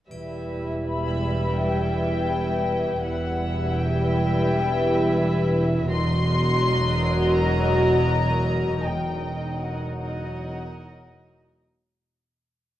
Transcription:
0.11 2.99 E1 soft
0.11 2.99 E2 soft
0.11 3.00 G3 soft
0.11 3.00 E4 soft
0.11 2.99 B4 soft
0.11 2.99 E5 soft
0.11 triangle soft
0.85 1.55 B5 soft
1.59 3.04 G5 soft
3.02 5.88 E1 soft
3.02 5.88 E2 soft
3.02 5.88 G3 soft
3.02 5.88 E4 soft
3.02 5.88 B4 soft
3.02 5.88 E5 soft
3.02 3.75 F#5 medium
3.76 5.56 G5 medium
5.91 8.81 E1 medium
5.91 8.81 E2 medium
5.91 8.81 F#3 medium
5.91 8.81 F#4 medium
5.91 8.81 A#4 medium
5.91 8.81 D#5 medium
5.91 7.32 C6 medium
7.37 8.85 A#5 medium
8.84 11.63 E1 soft
8.84 11.63 E2 soft
8.84 11.63 F#3 soft
8.84 11.63 D#4 soft
8.84 11.63 A#4 soft
8.84 11.63 D#5 soft
8.84 9.61 G5 soft
9.61 11.50 F#5 soft

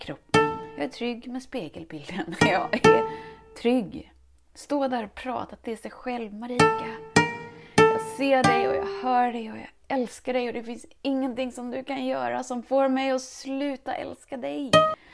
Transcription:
0.00 0.40 A#4 medium
0.34 2.40 A4 medium
2.41 2.90 A#4 medium
2.84 4.75 A4 medium
6.59 7.22 A4 medium
7.16 7.84 A#4 medium
7.78 9.68 A4 medium
8.44 11.73 G4 medium
14.73 14.94 D#5 medium

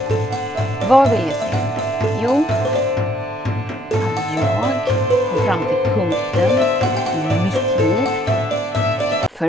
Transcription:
0.00 0.10 C5 medium
0.00 1.27 C5 medium
0.00 0.80 D5 medium
0.00 0.54 E5 medium
0.00 0.30 F#5 medium
0.06 3.95 D3 medium
0.06 1.99 A4 medium
0.06 frame drum medium
0.11 0.32 A4 medium
0.30 1.51 F#5 medium
0.30 0.55 F#5 medium
0.30 frame drum soft
0.55 1.04 E5 medium
0.55 0.82 E5 medium
0.55 frame drum medium
0.80 1.28 D5 medium
0.80 0.92 D5 medium
0.80 frame drum medium
1.04 1.39 E5 medium
1.04 1.28 E5 medium
1.04 frame drum medium
1.28 2.71 D5 medium
1.28 1.41 D5 medium
1.28 frame drum soft
1.39 1.77 E5 medium
1.39 1.53 E5 medium
1.52 2.24 F#5 medium
1.52 1.76 F#5 medium
1.52 frame drum medium
1.76 2.48 E5 medium
1.76 2.03 E5 medium
1.76 frame drum medium
2.00 3.92 A4 medium
2.00 2.25 A4 medium
2.00 frame drum medium
2.24 4.39 F#5 medium
2.24 2.49 F#5 medium
2.24 frame drum soft
2.48 4.41 E5 medium
2.48 2.56 E5 medium
2.48 frame drum medium
2.60 4.88 C5 medium
2.65 2.76 C5 medium
2.71 4.64 D5 medium
2.71 frame drum medium
2.75 3.67 D5 medium
2.97 frame drum medium
3.45 frame drum medium
3.69 frame drum medium
3.91 4.15 A4 medium
3.91 5.36 A4 medium
3.91 4.44 A4 medium
3.91 frame drum medium
3.95 7.79 D3 medium
4.17 4.42 F#5 medium
4.17 frame drum soft
4.37 4.62 E5 medium
4.41 6.56 E5 medium
4.41 4.90 E5 medium
4.41 frame drum medium
4.63 4.87 D5 medium
4.63 6.10 D5 medium
4.63 frame drum medium
4.87 5.11 C5 medium
4.87 5.18 C5 medium
4.87 frame drum medium
4.91 5.34 C5 medium
5.10 5.35 B4 medium
5.10 5.66 B4 medium
5.32 5.81 A4 medium
5.32 5.41 B4 medium
5.37 7.78 A4 medium
5.37 5.63 A4 medium
5.37 frame drum medium
5.60 6.33 C5 medium
5.60 frame drum medium
5.65 5.86 C5 medium
5.85 frame drum medium
6.10 6.44 D5 medium
6.10 6.34 D5 medium
6.33 7.55 C5 medium
6.33 6.48 C5 medium
6.33 frame drum medium
6.45 7.29 D5 medium
6.45 6.60 D5 medium
6.50 6.60 D5 medium
6.57 8.27 E5 medium
6.57 6.83 E5 medium
6.57 frame drum medium
6.62 6.85 E5 loud
6.81 6.93 F#4 medium
6.81 7.00 F#5 medium
6.81 6.95 F#5 loud
6.81 frame drum medium
6.94 7.05 G4 medium
6.94 7.13 G5 medium
6.94 7.08 G5 medium
7.05 7.26 F#4 medium
7.05 7.31 F#5 medium
7.05 8.04 F#5 medium
7.05 frame drum soft
7.24 7.32 E5 medium
7.30 8.52 D5 medium
7.30 7.55 D5 medium
7.30 frame drum medium
7.54 7.80 C5 medium
7.54 9.26 C5 medium
7.54 7.78 C5 medium
7.54 frame drum medium
7.78 9.26 D3 medium
7.78 8.27 A4 medium
7.78 9.26 A4 medium
7.78 8.02 A4 medium
7.78 frame drum medium
8.03 9.20 F#5 medium
8.03 8.29 F#5 medium
8.03 frame drum soft
8.26 8.51 E5 medium
8.26 8.52 E5 medium
8.26 8.75 E5 medium
8.26 frame drum medium
8.50 8.74 D5 medium
8.50 8.76 D5 medium
8.50 8.98 D5 medium
8.74 8.97 E5 medium
8.74 9.00 E5 medium
8.74 9.09 E5 medium
8.74 frame drum medium
8.99 9.26 D5 medium
8.99 9.12 D5 medium
8.99 frame drum soft
9.10 9.26 E5 medium
9.10 9.25 E5 medium
9.10 9.17 E5 medium
9.21 9.26 F#4 medium
9.21 9.26 F#5 medium
9.21 frame drum medium

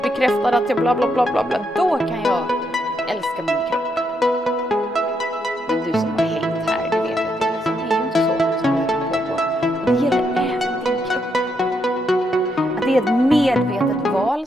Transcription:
0.04 0.27 C#5 medium
0.28 0.52 G#4 loud
0.53 0.76 G#4 medium
0.77 0.95 E4 medium
1.02 1.25 C#5 medium
1.26 1.44 G#5 medium
1.51 1.69 G#5 medium
1.76 1.93 G#4 medium
2.00 2.24 E4 medium
2.25 2.48 B4 loud
2.49 2.73 B4 medium
2.74 2.85 B5 medium
2.99 3.22 E5 medium
3.23 3.41 B5 medium
3.48 3.59 E5 loud
3.72 3.83 B4 medium
3.97 4.20 E5 medium
4.22 4.45 B4 loud
4.46 4.70 B4 medium
4.71 4.89 G#4 medium
4.95 5.19 E5 medium
5.20 5.38 B5 medium
5.45 5.62 B5 medium
5.69 5.87 B4 medium
5.94 6.17 A3 medium
6.18 6.42 E4 loud
6.43 6.66 E4 medium
6.68 6.78 E5 medium
6.92 7.15 A4 medium
7.17 7.34 E5 medium
7.41 7.52 A4 loud
7.66 7.77 E4 medium
7.91 8.14 A4 medium
8.15 8.38 E4 loud
8.40 8.63 E4 medium
8.64 8.82 C#4 medium
8.89 9.12 A4 medium
9.13 9.31 E5 medium
9.38 9.56 E5 medium
9.63 9.80 E4 medium
9.87 10.11 B3 medium
10.12 10.35 F#4 medium
10.36 10.60 F#4 medium
10.61 10.72 F#5 medium
10.86 11.09 B4 medium
11.10 11.28 F#5 medium
11.35 11.45 B4 loud
11.59 11.70 F#4 medium
11.84 12.07 B4 medium
12.09 12.32 F#4 loud
12.33 12.56 F#4 medium
12.57 12.75 D#4 medium
12.82 13.06 B4 medium
13.07 13.25 F#5 medium
13.31 13.49 B3 medium
13.56 13.67 B3 medium
13.81 14.04 C#4 medium
14.05 14.29 G#4 loud

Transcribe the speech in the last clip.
bekräftad att jag bla bla bla bla bla, då kan jag älska min kropp. Men du som har hängt här, du vet ju att det liksom är ju inte så som livet pågår. Och det gäller även din kropp. Att det är ett medvetet val